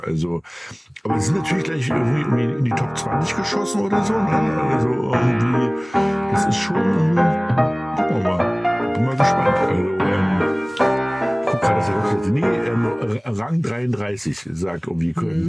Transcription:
1.10 D#2 D#3
1.50 A#3 D#4 G4
1.90 A#1 A#2
2.31 A#3 D#4 G4
2.71 D#1 D#2
3.11 D#1 D#2
3.52 C4 F4 G#4
3.92 D#1 D#2
4.31 D#2 D#3
4.72 A#3 D#4 G4
5.13 A#1 A#2
5.53 A#3 D#4 G4
5.94 D#2 G3
6.34 F2 G#3
6.75 G2 A#3
7.17 F2 G#3 C5
7.57 D#2 D#3 D#5
7.98 A#3 D#4 G4 F5
8.25 D#5
8.39 A#1 A#2 D5
8.65 F5
8.79 A#3 D4 G#4
9.19 F1 F2 D5
9.46 C5
9.60 A#3 D4 G#4 A#4
10.00 G1 G2
10.40 A#3 D#4 G4 A#4
10.79 C2 C3 D5
11.21 A#3 E4 G4 E5
11.47 D5
11.62 F1 F2 C5
12.02 G#3 D#4 G#4
12.43 A#1 A#2 A#4
12.83 A#3 D#4 G4

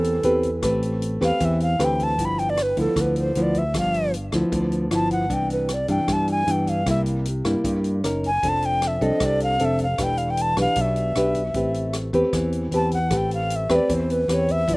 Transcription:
Already playing: E2 E3 C4 G4 A4 B4
0.04 closed hi-hat
0.23 E2 C4 G4 B4, closed hi-hat
0.43 kick, closed hi-hat
0.62 A1 A3 C4 G4 B4, kick, cross-stick, closed hi-hat
0.83 closed hi-hat
1.02 closed hi-hat
1.21 E2 C4 G4 B4 F5, kick, cross-stick, closed hi-hat
1.40 E2 E3, kick, closed hi-hat
1.45 E5
1.60 F5, closed hi-hat
1.79 D2 C4 G4 B4, cross-stick, closed hi-hat
1.84 G5
1.99 kick, closed hi-hat
2.03 A5
2.18 G1 G2 F3 B3 E4, kick, closed hi-hat
2.25 B5
2.39 G5, closed hi-hat
2.50 D5
2.57 cross-stick, closed hi-hat
2.62 B4
2.77 D2 F3 B3 E4 A4, kick, closed hi-hat
2.96 D2 D3, kick, cross-stick, closed hi-hat
3.01 B4
3.16 C5, closed hi-hat
3.35 D2 F3 B3 E4, closed hi-hat
3.42 D5
3.55 E5, kick, closed hi-hat
3.74 G1 G2 F3 B3, kick, cross-stick, closed hi-hat
3.79 F5
3.94 closed hi-hat
4.14 closed hi-hat
4.32 D2 F3 B3 E4, kick, cross-stick, closed hi-hat
4.52 D2 D3, kick, closed hi-hat
4.72 closed hi-hat
4.91 G1 F3 B3 E4, cross-stick, closed hi-hat
4.95 A5
5.11 F#5, kick, closed hi-hat
5.30 C2 C3 E3 B3 D4 G5, kick, closed hi-hat
5.50 B4, closed hi-hat
5.69 cross-stick, closed hi-hat
5.74 D5
5.88 G2 E3 B3 D4 G5, kick, closed hi-hat
6.08 G2, kick, cross-stick, closed hi-hat
6.13 A5
6.28 G#5, closed hi-hat
6.47 G2 E3 B3 D4, closed hi-hat
6.51 G5
6.67 F5, kick, closed hi-hat
6.86 C2 C3 G3 A#3 E4 E5, kick, cross-stick, closed hi-hat
7.06 closed hi-hat
7.25 closed hi-hat
7.45 G2 G3 A#3 E4, kick, cross-stick, closed hi-hat
7.64 G2, kick, closed hi-hat
7.84 closed hi-hat
8.04 F#1 C#4 D#4 A#4, cross-stick, closed hi-hat
8.23 G#5, kick, closed hi-hat
8.43 F1 F3 C4 D4 A4, kick, closed hi-hat
8.49 A5
8.62 G5, closed hi-hat
8.82 cross-stick, closed hi-hat
8.87 E5
9.01 C2 C4 D4 A4 D#5, kick, closed hi-hat
9.20 C2 C3, kick, cross-stick, closed hi-hat
9.25 D5
9.40 F5, closed hi-hat
9.59 F1 C4 D4 A4, closed hi-hat
9.65 E5
9.79 kick, closed hi-hat
9.84 F5
9.98 E1 E3 D4 G4 B4, kick, cross-stick, closed hi-hat
10.03 G5
10.18 F5, closed hi-hat
10.30 G5
10.37 closed hi-hat
10.42 A5
10.57 B1 D4 G4 B4, kick, cross-stick, closed hi-hat
10.61 F5
10.76 B1 B2, kick, closed hi-hat
10.81 E5
10.96 closed hi-hat
11.15 B1 D4 G4 B4, cross-stick, closed hi-hat
11.35 kick, closed hi-hat
11.54 A1 A3 C4 G4 B4, kick, closed hi-hat
11.74 closed hi-hat
11.93 cross-stick, closed hi-hat
12.13 E2 C4 G4 B4, kick, closed hi-hat
12.33 E2 E3, kick, cross-stick, closed hi-hat
12.53 closed hi-hat
12.71 E2 C4 G4 B4, closed hi-hat
12.75 A5
12.91 F#5, kick, closed hi-hat
13.11 A1 A3 C4 G4 B4, kick, cross-stick, closed hi-hat
13.17 G5
13.31 F5, closed hi-hat
13.50 closed hi-hat
13.56 E5
13.69 E2 C4 G4 B4, kick, cross-stick, closed hi-hat
13.75 D5
13.89 E2 E3, kick, closed hi-hat
13.94 C5
14.10 B4, closed hi-hat
14.28 E2 C4 G4 B4, cross-stick, closed hi-hat
14.33 C#5
14.48 E5, kick, closed hi-hat
14.68 G1 G2 F3 B3 E4, kick, closed hi-hat

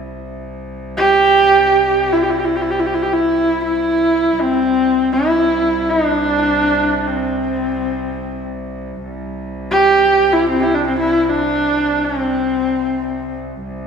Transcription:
Already playing: C2
0.97 G4
2.13 E4
2.23 G4
2.30 E4
2.39 G4
2.45 E4
2.56 G4
2.62 E4
2.71 G4
2.79 E4
2.87 G4
2.94 E4
3.03 G4
3.13 E4
3.64 E4
4.39 C2 C4
5.12 E4
5.90 D4
7.08 C4
9.04 C2
9.71 G4
10.33 E4
10.49 C4
10.60 E4 G4
10.74 D4
10.87 C4
10.99 E4
11.20 E4
11.29 D4
12.04 C4
13.62 C2

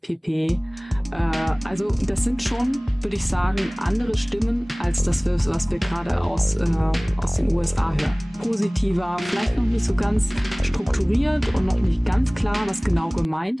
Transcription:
0.49 A#3, kick, closed hi-hat
0.77 closed hi-hat
0.91 F3, kick, closed hi-hat
1.05 C#4, closed hi-hat
1.19 G#3, kick
1.33 A#3, snare
1.47 kick, closed hi-hat
1.61 C#4, closed hi-hat
1.89 A#3, kick, closed hi-hat
1.93 kick, closed hi-hat
1.96 kick, closed hi-hat
2.00 kick, closed hi-hat
2.03 closed hi-hat
2.08 kick
2.13 kick
2.17 A#3, kick, closed hi-hat
2.45 A#3, kick, snare, closed hi-hat
2.55 closed hi-hat
2.59 A#3, closed hi-hat
2.64 closed hi-hat
2.73 A#3, closed hi-hat
2.87 kick
3.01 closed hi-hat
3.15 F3, kick, closed hi-hat
3.20 kick
3.25 kick
3.29 C#4, kick, closed hi-hat
3.34 kick
3.39 kick
3.43 G#3, kick
3.57 A#3, snare
3.71 closed hi-hat
3.76 closed hi-hat
3.81 closed hi-hat
3.85 C#4, kick, closed hi-hat
3.90 closed hi-hat
3.95 closed hi-hat
4.14 A#3, kick, closed hi-hat
4.28 closed hi-hat
4.42 A#3, kick, closed hi-hat
4.70 A#3, snare, closed hi-hat
4.84 A#3, kick, closed hi-hat
4.98 F1 F3, closed hi-hat
5.12 kick
5.26 closed hi-hat
5.40 C3, kick, closed hi-hat
5.54 G#3, closed hi-hat
5.68 D#3
5.82 F3, kick, snare
5.96 closed hi-hat
6.10 F2 G#3, kick, closed hi-hat
6.38 G#1 F3, kick, closed hi-hat
6.52 closed hi-hat
6.59 closed hi-hat
6.66 F3, closed hi-hat
6.73 closed hi-hat
6.80 kick
6.94 F3, snare
7.08 F3, kick, closed hi-hat
7.22 F1 F3, closed hi-hat
7.36 kick
7.50 closed hi-hat
7.64 C3, closed hi-hat
7.78 G#3, kick, closed hi-hat
7.92 D#3
7.99 snare
8.06 F3, kick, closed hi-hat
8.20 closed hi-hat
8.34 G#3, closed hi-hat
8.43 closed hi-hat
8.53 closed hi-hat
8.62 F3, closed hi-hat
8.76 kick, closed hi-hat
8.90 F3
9.18 F4, snare, closed hi-hat
9.22 snare
9.25 snare
9.29 snare
9.32 A#3, snare, closed hi-hat
9.36 snare
9.39 snare
9.43 A#1 A#3, kick, snare, closed hi-hat
9.88 F3, kick, closed hi-hat
10.02 C#4, closed hi-hat
10.16 G#3, kick
10.30 A#3, snare
10.37 kick, snare
10.44 snare, closed hi-hat
10.51 snare
10.58 F1 C#4, closed hi-hat
10.86 C#2 A#3, kick, closed hi-hat
10.93 closed hi-hat
11.00 closed hi-hat
11.14 A#3, kick, closed hi-hat
11.43 A#3, kick, snare
11.50 kick
11.57 A#3, kick, closed hi-hat
11.64 kick
11.71 A#1 A#3, closed hi-hat
11.85 kick
12.13 F3, kick, closed hi-hat
12.16 kick
12.20 kick
12.23 kick
12.27 C#4, kick, closed hi-hat
12.30 kick
12.34 kick
12.37 kick
12.41 G#3, kick
12.55 A#3, snare
12.69 closed hi-hat
12.76 closed hi-hat
12.83 C#4, kick, closed hi-hat
12.86 kick
12.90 kick, closed hi-hat
12.93 kick
13.11 A#3, kick, closed hi-hat
13.18 kick, closed hi-hat

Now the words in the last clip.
pp. Äh, also das sind schon, würde ich sagen, andere Stimmen als das, was wir gerade aus, äh, aus den USA hören. Positiver, vielleicht noch nicht so ganz strukturiert und noch nicht ganz klar, was genau gemeint